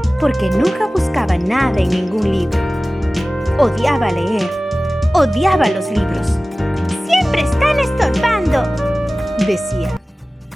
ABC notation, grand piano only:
X:1
M:4/4
L:1/16
Q:"Swing 16ths" 1/4=96
K:Cm
V:1 name="Grand piano"
z3 [B,EGc]2 z [B,EGc]3 z [B,EGc]3 z [B,EGc] z | [G,EFB]2 z [G,EFB]2 z [G,EFB]6 z4 | z3 [G,EFG]2 z [G,EFB]3 z [G,EFB]3 z [G,EFB] z | [G,CEB]2 z [G,CEB]2 z [G,CDEB]6 z4 |]